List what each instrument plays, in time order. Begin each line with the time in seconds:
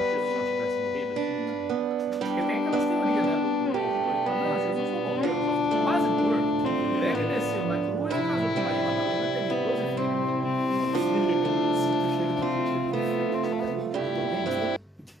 Already playing: steel-string acoustic guitar G3 B3, fiddle B4
1.16 steel-string acoustic guitar D4
1.69 steel-string acoustic guitar B3
2.21 ambient pad B2 G3 D4, steel-string acoustic guitar G3 G4, fiddle D4
2.72 steel-string acoustic guitar B3 D4 G4
3.24 steel-string acoustic guitar D4
3.74 fiddle A3, steel-string acoustic guitar G4
4.26 fiddle B3, steel-string acoustic guitar D4
4.75 fiddle B3
5.23 steel-string acoustic guitar D2 F4, ambient pad A2 F3, fiddle D4
5.71 steel-string acoustic guitar A3 D4 F4
6.18 steel-string acoustic guitar D4
6.65 fiddle C4, steel-string acoustic guitar F4
7.15 fiddle B3, steel-string acoustic guitar D4
8.09 ambient pad C3 G3 E4, steel-string acoustic guitar C3 E4, fiddle E4
8.56 steel-string acoustic guitar G3 C4 E4
9.50 fiddle B3, steel-string acoustic guitar E4
9.97 fiddle C4, steel-string acoustic guitar C4
10.44 fiddle C4
10.94 steel-string acoustic guitar F3 F4, ambient pad A3 F4, fiddle D4
11.45 steel-string acoustic guitar A3 F4
11.93 steel-string acoustic guitar A3
12.37 fiddle D4
12.42 fiddle C4, steel-string acoustic guitar F4
12.93 steel-string acoustic guitar A3, fiddle B3
13.34 fiddle C4
13.43 fiddle B3
13.52 fiddle A3
13.60 fiddle B3
13.94 steel-string acoustic guitar G2 G4, ambient pad D4, fiddle E4
13.98 ambient pad G3
14.46 steel-string acoustic guitar C4 D4 G4